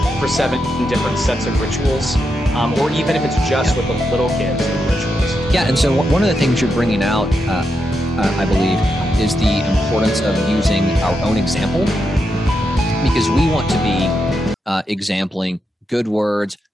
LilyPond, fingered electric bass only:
\new Staff \with { instrumentName = "Fingered electric bass" } { \clef bass \time 6/8 \key e \mixolydian \tempo 4. = 66 e,,4. g,,8 a,,8 e,,8~ | e,,8 d,8 d,4. e,8 | e,,4. g,,8 a,,8 e,,8 | a,,8 e,8 e,,2 |
e,,4. g,,8 a,,8 e,,8~ | e,,8 d,8 d,4. e,8 | e,,4. g,,8 a,,8 e,,8 | a,,8 e,8 e,,2 | }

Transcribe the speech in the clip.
for seven different sets of rituals. Um, or even if it's just yeah. with the little kids, the rituals. Yeah, and so one of the things you're bringing out, uh, uh, I believe, is the importance of using our own example, because we want to be uh, exempling good words,